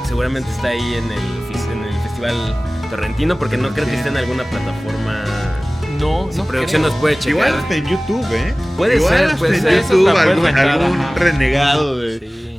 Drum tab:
HH |o-o-o-o-o-o-o-o-|o-o-o-o-o-o-o-o-|o-o-o-o-o-o-o-o-|o-o-o-o-o-o-o-o-|
SD |--------o-------|--------o-------|--------o-------|--------o--o----|
BD |o------------o--|o------------o--|o------------o--|o------------o--|